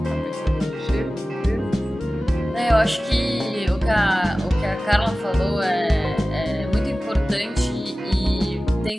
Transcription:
Already playing: fretless electric bass D#2, string section C#3 F3 A#3 C#4 D#4, tine electric piano G3 C#4 D#4 F4 C5
0.05 clean electric guitar C#4 G4 C5, alto saxophone C5, closed hi-hat
0.19 muted clean electric guitar stroke
0.32 clean electric guitar C#4 G4 C#5, closed hi-hat
0.47 fretless electric bass D#3, clean electric guitar C#4 G4 C5, kick
0.59 alto saxophone A#4, muted clean electric guitar stroke, snare, closed hi-hat
0.73 clean electric guitar C#4 G4 C5, snare
0.88 fretless electric bass C3, tine electric piano G3 C#4 D#4 F4 C5, clean electric guitar C#4 G4 C5, kick, closed hi-hat
1.03 muted clean electric guitar stroke
1.10 alto saxophone G#4
1.15 alto saxophone G4, muted clean electric guitar stroke, closed hi-hat
1.30 clean electric guitar C#4 G4 C5
1.44 fretless electric bass G2, kick, closed hi-hat
1.58 tine electric piano F3 C#4 D#4 F4 C5, alto saxophone G#4, muted clean electric guitar stroke
1.72 fretless electric bass C2, muted clean electric guitar stroke, snare, closed hi-hat
1.86 muted clean electric guitar stroke
1.99 fretless electric bass D2, string section F4, alto saxophone A#4, closed hi-hat
2.14 muted clean electric guitar stroke
2.22 alto saxophone B4
2.27 fretless electric bass D#2, tine electric piano G3 C#4 D#4 F4 F#4, clean electric guitar C#4 G4 C5, alto saxophone C5, kick, closed hi-hat
2.35 tine electric piano G4
2.41 muted clean electric guitar stroke
2.56 clean electric guitar C#4 G4 C#5, closed hi-hat
2.70 fretless electric bass D#3, clean electric guitar C#4 G4 C5, kick
2.84 alto saxophone C#5, muted clean electric guitar stroke, snare, closed hi-hat
2.98 clean electric guitar C#4 G4 C5, snare
3.11 fretless electric bass A#2, tine electric piano G3 C#4 D#4 F4 C#5, clean electric guitar C#4 G4 C5, kick, closed hi-hat
3.26 muted clean electric guitar stroke, snare
3.40 fretless electric bass C3, muted clean electric guitar stroke, closed hi-hat
3.53 clean electric guitar C#4 G4 C5
3.67 fretless electric bass C2, muted clean electric guitar stroke, kick, closed hi-hat
3.80 fretless electric bass C#2, tine electric piano F3 C#4 D#4 F4 C5, muted clean electric guitar stroke, kick
3.87 tine electric piano G3
3.94 fretless electric bass A#1, muted clean electric guitar stroke, snare
4.08 muted clean electric guitar stroke, snare
4.24 fretless electric bass F#1, snare
4.36 fretless electric bass G1, muted clean electric guitar stroke, snare
4.50 fretless electric bass G#1, string section C3 F#3 G#3 A#3 D#4, tine electric piano G#3 C4 D#4 F#4 A#4, clean electric guitar F#4 A#4 C5, alto saxophone C5, kick, crash
4.63 muted clean electric guitar stroke
4.77 clean electric guitar F#4 A#4 D#5, closed hi-hat
4.91 fretless electric bass G#2, clean electric guitar F#4 A#4 C5, kick
5.06 alto saxophone A#4, muted clean electric guitar stroke, snare, closed hi-hat
5.19 clean electric guitar F#4 A#4 C5
5.33 fretless electric bass D#2, tine electric piano G#3 C4 D#4 F#4 G#4, clean electric guitar F#4 A#4 C5, kick, closed hi-hat
5.40 tine electric piano A#4
5.48 muted clean electric guitar stroke
5.55 alto saxophone A#4
5.62 alto saxophone G#4, muted clean electric guitar stroke, closed hi-hat
5.76 muted clean electric guitar stroke
5.90 fretless electric bass G#1, clean electric guitar F#4 A#4 C5, kick, closed hi-hat
6.02 tine electric piano G#3 C4 D#4 F#4 A#4, clean electric guitar F#4 A#4 C5, alto saxophone C5
6.16 fretless electric bass G#1, string section C3 D#3 F#3, tine electric piano G#3 C4 D#4 F#4 B4, muted clean electric guitar stroke, snare, closed hi-hat
6.23 tine electric piano C5
6.32 muted clean electric guitar stroke
6.46 fretless electric bass C2, alto saxophone C#5, closed hi-hat
6.60 muted clean electric guitar stroke
6.72 fretless electric bass C#2, string section C#3 F3 G#3 B3, tine electric piano G#3 C#4 D#4 F4 B4, clean electric guitar D#4 F4 B4, kick, closed hi-hat
6.88 muted clean electric guitar stroke
7.00 clean electric guitar D#4 F4 C#5, closed hi-hat
7.15 fretless electric bass C#3, clean electric guitar D#4 F4 B4, kick
7.29 muted clean electric guitar stroke, snare, closed hi-hat
7.43 clean electric guitar D#4 F4 B4
7.56 fretless electric bass B2, tine electric piano G#3 C#4 D#4 F4 B4, clean electric guitar D#4 F4 B4, kick, closed hi-hat
7.72 muted clean electric guitar stroke, snare
7.85 muted clean electric guitar stroke, closed hi-hat
7.98 clean electric guitar D#4 F4 B4
8.11 fretless electric bass B1, tine electric piano A#5, muted clean electric guitar stroke, kick, closed hi-hat
8.24 tine electric piano G#3 C#4 D#4 F4 G#4, muted clean electric guitar stroke, kick
8.39 fretless electric bass C#2, tine electric piano G#5, muted clean electric guitar stroke, snare, closed hi-hat
8.54 muted clean electric guitar stroke
8.66 fretless electric bass A#1, tine electric piano G#3 A#3 C#4 F4 A#4 D#5, string section A#3 F4, kick, closed hi-hat
8.81 muted clean electric guitar stroke

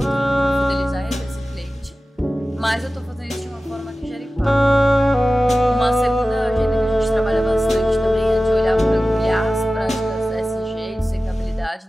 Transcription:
Already playing: grand piano D3
0.00 upright bass B1, grand piano F#3 A3, tenor saxophone C#4, brush sweep, snare
0.05 grand piano C#4
1.11 brush sweep, snare, hi-hat pedal
1.82 muted upright bass stroke
2.18 upright bass E2, grand piano D3 F#3 G#3, brush sweep
2.23 grand piano C#4
3.30 grand piano F#4, brush sweep, snare, hi-hat pedal
3.65 grand piano E4
4.02 grand piano D4, muted upright bass stroke
4.36 upright bass A1, grand piano E3 F#3 B3, brush sweep
4.41 grand piano C#4, tenor saxophone C#4
5.15 tenor saxophone B3
5.49 brush sweep, snare, hi-hat pedal
6.24 tenor saxophone A3
6.56 upright bass E1, grand piano A3 C#4, brush sweep
7.32 grand piano E4
7.68 grand piano F#4, brush sweep, snare, hi-hat pedal
8.04 grand piano G#4
8.41 grand piano A4
8.76 upright bass A1, grand piano E3 F#3 B3, brush sweep, snare
8.81 grand piano C#4
9.89 brush sweep, snare, hi-hat pedal
10.99 upright bass E1, brush sweep

